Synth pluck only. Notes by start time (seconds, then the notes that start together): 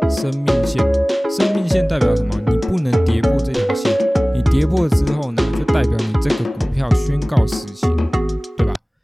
0.02 C#4 E4 G#4
0.48 C#4 E4 G#4
0.78 C#4 E4 G#4
1.24 C#4 E4 G#4
2.01 B3 C#4 A4
2.47 B3 C#4 A4
2.93 B3 C#4 A4
3.23 B3 C#4 A4
3.69 B3 C#4 A4
4.15 B3 C#4 A4
4.46 C#4 E4 G#4
4.92 C#4 E4 G#4
5.38 C#4 E4 G#4
5.68 C#4 E4 G#4
6.14 C#4 E4 G#4
6.91 B3 F#4 G#4
7.37 B3 F#4 G#4
7.83 B3 F#4 G#4
8.13 B3 F#4 G#4
8.59 B3 F#4 G#4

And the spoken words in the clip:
生命线。生命线代表什么？你不能跌破这条线。你跌破之后呢，就代表你这个股票宣告死刑，对吧？